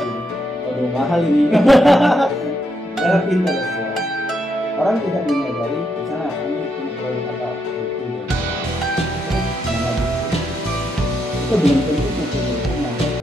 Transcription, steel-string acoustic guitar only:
0.00 0.29 B3 soft
0.00 0.29 E4 medium
0.00 0.29 F#4 medium
0.29 0.62 B2 medium
0.29 0.63 F#3 medium
0.29 0.63 A3 medium
0.29 0.63 D4 medium
0.29 0.61 A4 medium
0.63 0.94 A3 medium
0.63 0.95 D4 medium
0.63 0.96 A4 medium
0.95 1.29 B2 medium
0.95 1.29 F#3 medium
0.95 1.29 A3 medium
0.95 1.28 D4 loud
0.95 1.27 A4 medium
1.28 1.63 A3 medium
1.28 1.63 D4 medium
1.28 1.62 A4 medium
1.63 1.96 F#3 medium
1.63 1.97 A3 medium
1.63 1.96 D4 medium
1.63 1.94 A4 medium
1.96 2.28 A3 soft
1.96 2.29 D4 medium
1.96 2.29 A4 medium
2.28 2.62 B2 medium
2.28 2.63 F#3 loud
2.28 2.63 A3 loud
2.28 2.63 D4 loud
2.28 2.61 A4 loud
2.63 2.96 A3 soft
2.63 2.97 C#4 medium
2.63 2.97 E4 medium
2.63 2.96 A4 medium
2.96 3.30 A2 medium
2.96 3.30 E3 medium
2.96 3.30 A3 medium
2.96 3.29 C#4 medium
2.96 3.29 E4 medium
2.96 3.28 A4 loud
3.29 3.62 A3 medium
3.29 3.62 C#4 medium
3.29 3.63 E4 medium
3.29 3.63 A4 medium
3.63 3.96 A2 medium
3.63 3.96 E3 medium
3.63 3.96 A3 medium
3.63 3.95 C#4 loud
3.63 3.95 E4 loud
3.63 3.94 A4 medium
3.95 4.27 A3 medium
3.95 4.28 C#4 medium
3.95 4.30 E4 medium
3.95 4.29 A4 medium
4.28 4.62 A3 medium
4.28 4.63 C#4 medium
4.28 4.62 E4 medium
4.28 4.61 A4 medium
4.62 4.95 A3 soft
4.62 4.95 C#4 soft
4.62 4.95 E4 medium
4.62 4.95 A4 medium
4.96 5.29 A2 medium
4.96 5.29 E3 medium
4.96 5.29 A3 medium
4.96 5.30 C#4 medium
4.96 5.29 E4 medium
4.96 5.28 A4 loud
5.29 5.63 A3 soft
5.29 5.63 E4 medium
5.29 5.63 A4 medium
5.63 5.96 D3 medium
5.63 5.97 F#3 medium
5.63 5.97 A3 medium
5.63 5.96 F#4 medium
5.63 5.95 A4 medium
5.96 6.29 A3 medium
5.96 6.30 F#4 medium
5.96 6.30 A4 medium
6.29 6.63 D3 medium
6.29 6.63 F#3 medium
6.29 6.63 A3 medium
6.29 6.63 F#4 loud
6.29 6.61 A4 loud
6.63 6.97 A3 medium
6.63 6.97 F#4 medium
6.63 6.96 A4 medium
6.97 7.30 F#3 medium
6.97 7.31 A3 medium
6.97 7.30 F#4 medium
6.97 7.30 A4 medium
7.31 7.64 A3 medium
7.31 7.64 F#4 medium
7.31 7.64 A4 medium
7.64 7.97 D3 medium
7.64 7.98 F#3 medium
7.64 7.98 A3 medium
7.64 7.98 F#4 medium
7.64 7.97 A4 loud
7.99 8.31 A3 medium
7.99 8.31 F#4 medium
7.99 8.31 A4 medium
8.30 8.64 E3 medium
8.30 8.64 G3 medium
8.30 8.64 B3 medium
8.30 8.64 E4 medium
8.66 8.97 B3 soft
8.66 8.98 E4 medium
8.98 9.31 E3 medium
8.98 9.31 G3 medium
8.98 9.31 B3 medium
8.98 9.30 E4 medium
9.31 9.64 B3 medium
9.31 9.64 E4 medium
9.64 9.98 G3 medium
9.64 9.98 B3 medium
9.64 9.98 E4 medium
9.99 10.30 B3 soft
9.99 10.31 E4 medium
10.31 10.65 E3 medium
10.31 10.65 G3 medium
10.31 10.65 B3 medium
10.31 10.65 E4 medium
10.66 10.99 B3 soft
10.66 10.99 E4 medium
10.98 11.31 B2 medium
10.98 11.31 A3 medium
10.98 11.32 D4 medium
10.98 11.32 F#4 medium
10.98 11.31 A4 medium
11.32 11.64 D4 soft
11.32 11.64 F#4 medium
11.32 11.65 A4 medium
11.64 11.98 B2 loud
11.64 11.99 A3 loud
11.64 11.99 D4 medium
11.64 11.99 F#4 loud
11.64 11.97 A4 loud
11.98 12.31 D4 medium
11.98 12.31 F#4 medium
11.98 12.32 A4 medium
12.31 12.65 A3 medium
12.31 12.65 D4 medium
12.31 12.64 F#4 medium
12.31 12.63 A4 medium
12.64 12.98 D4 soft
12.64 12.98 F#4 medium
12.64 12.98 A4 medium
12.98 13.20 B2 medium
12.98 13.20 A3 loud
12.98 13.20 D4 loud
12.98 13.20 F#4 loud
12.98 13.20 A4 loud

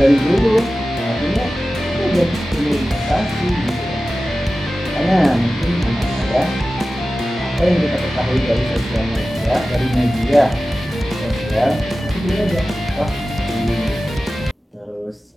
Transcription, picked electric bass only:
0.00 0.17 C2 medium
0.18 0.36 C2 loud
0.38 0.55 C2 medium
0.59 0.76 C2 loud
0.78 0.95 C2 loud
0.97 1.15 A#2 loud
1.16 1.34 E1 medium
1.36 1.53 F1 loud
1.54 1.72 F1 loud
1.74 1.92 F1 loud
1.94 2.12 F1 medium
2.13 2.31 F1 medium
2.33 2.51 F1 medium
2.52 2.70 D2 loud
2.72 2.90 F1 loud
2.91 3.09 D1 medium
3.10 3.28 D1 medium
3.30 3.48 D1 medium
3.49 3.67 D1 medium
3.69 3.87 D1 medium
3.89 4.06 D1 medium
4.09 4.26 C2 loud
4.28 4.45 F#1 loud
4.46 4.64 G1 loud
4.66 4.84 G1 loud
4.86 5.03 G1 loud
5.05 5.23 G1 medium
5.25 5.43 G1 medium
5.45 5.62 G1 loud
5.63 5.81 F2 loud
5.83 6.01 C2 medium
6.02 6.20 C2 medium
6.22 6.40 C2 loud
6.40 6.58 C2 loud
6.61 6.78 C2 medium
6.79 6.97 C2 medium
7.01 7.18 C2 loud
7.20 7.37 A#2 loud
7.38 7.56 C2 loud
7.59 7.76 D1 loud
7.79 7.96 D1 loud
7.98 8.15 D1 medium
8.19 8.36 D1 medium
8.37 8.55 D1 medium
8.57 8.74 D1 medium
8.76 8.94 C2 loud
8.96 9.14 D1 medium
9.15 9.24 D1 medium
9.27 9.35 D1 medium
9.36 9.45 D1 medium
9.45 9.72 D#1 medium
9.75 9.84 D1 medium
9.85 9.93 D1 medium
9.94 10.03 G#1 medium
10.04 10.13 D1 medium
10.14 10.22 D1 medium
10.23 10.41 D1 loud
10.44 10.52 D1 medium
10.52 10.71 F1 loud
10.72 10.81 G1 medium
10.84 10.92 D1 medium
10.93 11.00 D1 medium
11.01 11.20 A#1 medium
11.21 11.29 D1 medium
11.30 11.40 D#1 medium
11.41 11.49 D1 medium
11.50 11.60 D1 medium
11.60 11.69 D1 medium
11.70 11.79 D1 medium
11.79 11.89 G1 medium
11.90 12.08 D1 medium
12.09 12.19 D1 medium
12.20 12.28 D1 medium
12.29 12.38 G1 medium
12.39 12.48 G1 medium
12.49 12.58 G1 medium
12.59 12.87 G#1 medium
12.88 12.98 G1 medium
12.99 13.07 G1 medium
13.08 13.18 C#2 loud
13.19 13.28 G1 medium
13.29 13.38 G1 medium
13.38 13.57 G1 loud
13.59 13.67 G1 medium
13.68 13.86 A#1 loud
13.87 13.97 C2 loud
13.98 14.07 G1 medium
14.08 14.17 G1 medium
14.17 14.36 D#2 medium
14.38 14.46 G1 medium
14.46 14.51 G#1 medium

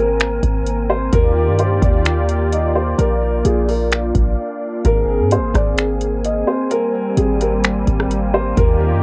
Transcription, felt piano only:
0.00 0.19 A#4 medium
0.90 1.12 C5 medium
1.13 1.57 A#4 loud
1.60 1.82 C5 medium
1.83 2.05 D5 medium
2.52 2.74 D#5 medium
2.75 2.98 C5 medium
2.99 3.42 A#4 loud
3.45 3.67 G#4 medium
3.69 3.91 A#4 medium
4.85 5.29 A#4 loud
5.32 5.54 C5 medium
5.55 5.77 D5 medium
6.25 6.47 D#5 medium
6.47 6.70 C5 medium
6.71 7.15 A#4 loud
7.18 7.40 G#4 medium
7.41 7.63 A#4 medium
8.34 8.56 C5 medium
8.57 9.01 A#4 loud

